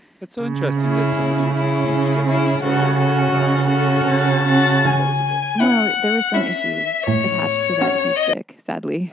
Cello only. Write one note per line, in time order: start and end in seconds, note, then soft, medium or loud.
0.42 1.08 C#3 soft
1.16 1.80 C#3 soft
1.88 2.51 C#3 soft
2.59 3.23 C#3 medium
3.32 3.97 C#3 soft
4.05 4.76 C#3 medium
4.85 5.45 C#3 soft
7.08 7.65 A2 medium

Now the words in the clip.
It's so interesting that somebody with a huge dick is so uh, like disposable. Well, there were some issues attached to that huge dick, sadly.